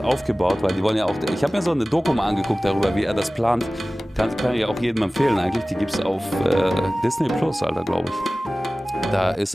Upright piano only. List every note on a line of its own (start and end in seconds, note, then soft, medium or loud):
0.01 0.11 G3 medium
0.01 0.11 A#3 medium
0.01 0.11 C4 medium
0.01 0.12 D#4 medium
0.49 0.90 F3 medium
0.49 0.90 G#3 medium
0.49 0.91 B3 medium
0.49 0.91 D#4 medium
1.08 1.42 F3 medium
1.08 1.42 G#3 medium
1.08 1.42 B3 medium
1.08 1.42 D#4 medium
1.56 1.66 F3 medium
1.56 1.67 G#3 medium
1.56 1.67 B3 medium
1.56 1.67 D#4 medium
2.06 2.46 F3 medium
2.06 2.47 G3 medium
2.06 2.47 A#3 medium
2.06 2.47 D4 medium
2.64 2.98 F3 medium
2.64 2.98 G3 medium
2.64 2.98 A#3 medium
2.64 2.98 D4 medium
3.12 3.22 F3 medium
3.12 3.22 G3 medium
3.12 3.22 A#3 medium
3.12 3.22 D#4 medium
3.60 4.00 F3 medium
3.60 4.00 A3 medium
3.60 4.00 C4 medium
3.60 4.00 E4 medium
4.18 4.53 F3 medium
4.18 4.53 G3 medium
4.18 4.53 B3 medium
4.18 4.53 D4 medium
4.67 4.77 F3 medium
4.67 4.77 G3 medium
4.67 4.78 B3 medium
4.67 4.78 D4 medium
5.16 5.57 D#3 medium
5.16 5.57 G3 medium
5.16 5.57 A#3 medium
5.16 5.57 D4 medium
5.74 6.08 D#3 medium
5.74 6.09 G3 medium
5.74 6.09 A#3 medium
5.74 6.09 D4 medium
6.22 6.32 D#3 medium
6.22 6.31 G3 medium
6.22 6.31 A#3 medium
6.22 6.33 D4 medium
6.32 6.45 G3 medium
6.32 6.45 A#3 medium
6.32 6.45 C#4 medium
6.51 6.64 G3 medium
6.51 6.64 A#3 medium
6.51 6.64 C#4 medium
6.71 6.84 G3 medium
6.71 6.84 A#3 medium
6.71 6.84 C#4 medium
7.30 7.42 G#3 medium
7.30 7.42 A#3 medium
7.30 7.42 C4 medium
7.87 8.28 G3 medium
7.87 8.28 G#3 medium
7.87 8.28 C4 medium
7.87 8.28 D#4 medium
8.46 8.79 G3 medium
8.46 8.80 G#3 medium
8.46 8.80 C4 medium
8.46 8.80 F4 medium
8.94 9.28 G3 medium
8.94 9.28 G#3 medium
8.94 9.28 C4 medium
8.94 9.28 F4 medium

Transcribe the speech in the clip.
aufgebaut, weil die wollen ja auch, ich habe mir so eine Doku mal angeguckt darüber, wie er das plant. Kann, kann ich auch jedem empfehlen eigentlich. Die gibt's auf äh, Disney Plus, Alter, glaube ich. Da ist,